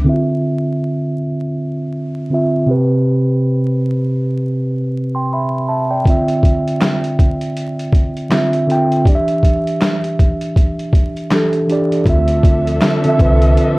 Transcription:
0.05 tine electric piano D3 C4 E4
0.09 tine electric piano E5
0.14 tine electric piano F4
2.30 tine electric piano D3 C4 F4
2.34 tine electric piano E5
2.66 tine electric piano C3 C4 G4
2.71 tine electric piano B4
5.15 tine electric piano G5 C6
5.33 tine electric piano E5 B5
5.69 tine electric piano E5 A5
5.91 tine electric piano D5 G5
6.05 tine electric piano D3 C4 F4, kick, closed hi-hat
6.10 tine electric piano E5
6.28 closed hi-hat
6.43 kick, closed hi-hat
6.68 closed hi-hat
6.81 snare, clap, closed hi-hat
7.04 closed hi-hat
7.19 kick, closed hi-hat
7.41 closed hi-hat
7.57 closed hi-hat
7.79 closed hi-hat
7.93 kick, closed hi-hat
8.17 closed hi-hat
8.30 tine electric piano D3 C4 F4, snare, clap, closed hi-hat
8.34 tine electric piano E5
8.53 closed hi-hat
8.67 tine electric piano D3 C4 F4, closed hi-hat
8.72 tine electric piano G5
8.92 closed hi-hat
9.04 tine electric piano E3 D4 G4, kick, closed hi-hat
9.09 tine electric piano D5
9.15 tine electric piano E5
9.28 closed hi-hat
9.43 kick, closed hi-hat
9.67 closed hi-hat
9.81 snare, clap, closed hi-hat
10.04 closed hi-hat
10.19 kick, closed hi-hat
10.41 closed hi-hat
10.56 kick, closed hi-hat
10.79 closed hi-hat
10.93 kick, closed hi-hat
11.17 closed hi-hat
11.30 tine electric piano E3 D4 G4, snare, clap, closed hi-hat
11.35 tine electric piano A4
11.53 closed hi-hat
11.67 tine electric piano E3 D4 G4, closed hi-hat
11.72 tine electric piano D5
11.92 closed hi-hat
12.04 upright bass D2, tine electric piano D3 C4 F4, string section F3 C4 D4 A4 E5, kick, closed hi-hat
12.09 tine electric piano E5
12.28 closed hi-hat
12.43 kick, closed hi-hat
12.67 closed hi-hat
12.81 snare, clap, closed hi-hat
13.04 tine electric piano D3 C4 F4, closed hi-hat
13.09 tine electric piano E5
13.17 upright bass C2, tine electric piano D3 C4 F4, kick, closed hi-hat
13.22 tine electric piano B4
13.42 closed hi-hat
13.57 closed hi-hat

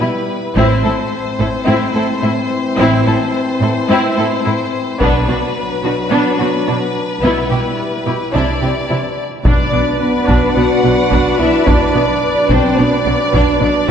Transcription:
Already playing: french horn section G3 E4, violin section B4
0.00 cello section B2, viola section E4, violin section E4
0.56 double bass section A1, cello section A2, french horn section E3 C4, violin section C4 C5, viola section E4, taiko
0.83 cello section A2, viola section E4, violin section A4
1.39 cello section A2, viola section E4, violin section A4, taiko
1.66 cello section A2, violin section C4, viola section E4
1.95 cello section A2, viola section E4, violin section A4
2.22 cello section A2, violin section E4, viola section E4
2.78 double bass section A1, cello section A2, violin section C4, viola section E4
3.06 cello section A2, viola section E4, violin section A4
3.61 cello section A2, viola section E4, violin section A4
3.89 cello section A2, violin section C4, viola section E4
4.18 cello section A2, viola section E4, violin section A4
4.45 cello section A2, viola section E4, violin section E4
5.00 double bass section B1, cello section B2, french horn section F#3 D4, violin section B3 B4, viola section D4, taiko
5.28 cello section B2, viola section D4, violin section F#4
5.84 cello section B2, viola section D4, violin section F#4
6.10 cello section B2, violin section B3, viola section D4
6.39 cello section B2, viola section D4, violin section F#4
6.67 cello section B2, violin section D4, viola section D4
7.22 double bass section B1, cello section B2, french horn section G3 E4, violin section B3, viola section E4
7.50 cello section B2, viola section E4, violin section G4
8.06 cello section B2, viola section E4, violin section G4
8.33 double bass section C2, cello section C3, french horn section E3 D4, violin section D4 D5, viola section E4
8.61 cello section C3, viola section E4, violin section G4
8.89 cello section C3, violin section E4, viola section E4
9.44 double bass section B1, cello section B2, trombone section F#3 D4, viola section D4 B4, french horn section D4, violin section D5, taiko
9.72 double bass section B1, cello section B2, viola section B3
10.01 french horn section B3, violin section B4
10.27 double bass section B1, cello section B2, viola section D4, taiko
10.55 double bass section B1, cello section B2, viola section B3, french horn section F#4, violin section F#5
10.83 double bass section B1, cello section B2, viola section F#3
11.11 double bass section B1, cello section B2, viola section D4, taiko
11.39 double bass section B1, cello section B2, viola section B3, french horn section E4, violin section E5
11.66 double bass section B1, cello section B2, viola section D4, french horn section D4, violin section D5, taiko
11.94 double bass section B1, cello section B2, viola section B3
12.49 double bass section B1, cello section B2, french horn section C4, viola section D4, violin section C5, taiko
12.77 double bass section B1, cello section B2, viola section B3, french horn section D4, violin section D5
13.06 double bass section B1, cello section B2, viola section F#3
13.33 double bass section B1, cello section B2, viola section D4, taiko
13.61 double bass section B1, cello section B2, viola section B3, french horn section D4, violin section D5

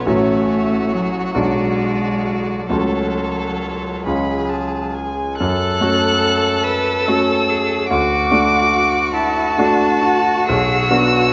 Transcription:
Already playing: grand piano B1 G#3 C#4 F4, violin C#5
0.06 grand piano A1 F#3 C#4 F#4, cello A3, violin F#4
0.92 cello F#3
1.35 grand piano B1 F#3 D4 F#4, cello G#3, violin D5
2.70 grand piano C#2 A3 C#4 F#4, cello F#3, violin A4 C#5
4.06 grand piano C#2 G#3 C#4 F4, violin G#4 B5
4.49 violin A5
4.94 violin G#5
5.37 grand piano F#2, cello A4, violin A4 F#6
5.81 grand piano A3 C#4 F#4
6.63 cello B4, violin E6
7.06 grand piano A3 C#4 F#4, cello A4
7.50 cello G#4
7.88 grand piano D2, violin F#4 D6, cello F#4
8.31 grand piano A3 D4 F#4
9.13 cello E4, violin A5
9.58 grand piano A3 D4 F#4, cello D4
10.03 cello F#4
10.47 grand piano B1, cello G#4, violin E6
10.90 grand piano B3 D4 F#4, cello F#4

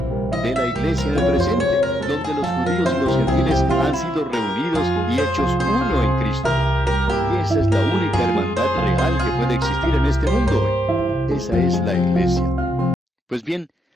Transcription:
Already playing: nylon-string guitar C3 E3 A#3 C4 E4
0.00 upright bass A#1
0.10 grand piano G3 G4 A#4
0.31 grand piano E3 E4 E5, cuban tres D#5
0.52 muted nylon-string guitar stroke
0.56 cuban tres E5
0.73 upright bass C2, grand piano G3 G4 A#4, cuban tres G4
0.94 nylon-string guitar E3 A#3 C4 E4
0.98 cuban tres A#4
1.15 nylon-string guitar E3 A#3 C4 E4, grand piano F3 F4 F5, cuban tres C#5
1.36 upright bass F2, nylon-string guitar C3 G#3 C4 F4, cuban tres C5
1.58 grand piano G#3 G#4 C5, cuban tres C#5
1.68 upright bass E2
1.83 cuban tres A#4
2.00 grand piano G#3 G#4 C5, cuban tres A4
2.21 cuban tres G#4, muted nylon-string guitar stroke
2.42 upright bass F2, grand piano F3 F4 F5, cuban tres A4
2.64 nylon-string guitar F3 G#3 C4 F4, cuban tres A#4
2.84 grand piano E3 E4 E5, nylon-string guitar F3 G#3 C4 F4, cuban tres C5
3.05 upright bass C2, nylon-string guitar G3 A#3 C4, grand piano C4 E4 G4, cuban tres A#4
3.26 upright bass C2, nylon-string guitar G3 A#3 C4, grand piano C4 E4 G4, cuban tres G#4
3.47 upright bass C2, nylon-string guitar G3 A#3 C4, grand piano C4 E4 G4, cuban tres G4
3.68 upright bass C2, nylon-string guitar G3 A#3 C4, grand piano C4 E4 G4, cuban tres F4
3.93 cuban tres E4
4.32 trumpet G4, cuban tres A#4
4.74 upright bass F2, grand piano F3 F4 F5, trumpet F4, cuban tres G#4
4.96 grand piano G#3 G#4 G#5
5.17 trumpet G#4, cuban tres C5
5.37 upright bass C2, grand piano F3 F4 F5
5.59 grand piano C4 C5 C6, trumpet G#4, cuban tres C5
5.80 grand piano F4 F5 F6
5.90 upright bass C2
6.01 grand piano C4 C5 C6
6.43 upright bass C2, grand piano E3 E4 E5, trumpet G4, cuban tres A#4
6.86 grand piano G3 G4 G5, trumpet G4, cuban tres A#4
7.07 upright bass G2, grand piano A#3 A#4 A#5, trumpet E4, cuban tres G4
7.50 grand piano E3 E4 E5
7.60 upright bass G2
7.71 trumpet G4, cuban tres A#4
7.92 grand piano G#3 G#4 G#5
8.13 upright bass F2, grand piano F3 F4 F5, trumpet F4, cuban tres G#4
8.35 grand piano G#3 G#4 G#5
8.56 trumpet G#4, cuban tres C5
8.77 upright bass C2, grand piano F3 F4 F5
8.98 grand piano C4 C5 C6, trumpet G#4, cuban tres C5
9.19 grand piano F4 F5 F6, trumpet F4, cuban tres G#4
9.29 upright bass C2
9.40 grand piano C4 C5 C6
9.62 trumpet G4, cuban tres A#4
9.82 upright bass C2, grand piano E3 E4 E5
10.25 grand piano G3 G4 G5, trumpet G4, cuban tres C5
10.46 upright bass G2, grand piano A#3 A#4 A#5, trumpet G4, cuban tres C5
10.88 grand piano E3 E4 E5
10.98 upright bass G2
11.09 upright bass C2
11.31 upright bass E2, grand piano G#3 G#4 G#5
11.52 upright bass F2, nylon-string guitar C3 F3 G#3 C4 F4, grand piano F3 F4 F5
11.73 grand piano G#3 G#4 G#5
11.93 nylon-string guitar C3 F3 G#3 C4 F4
12.15 upright bass C2, grand piano F3 F4 F5, nylon-string guitar G#3 C4 F4
12.36 grand piano C4 C5 C6, muted nylon-string guitar stroke
12.57 nylon-string guitar G#3 C4 F4, grand piano F4 F5 F6
12.67 upright bass C2
12.78 nylon-string guitar F3 G#3 C4 F4, grand piano C4 C5 C6

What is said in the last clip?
De la iglesia en el presente, donde los judíos y los gentiles han sido reunidos y hechos uno en Cristo. Y esa es la única hermandad real que puede existir en este mundo hoy. Esa es la iglesia. Pues bien,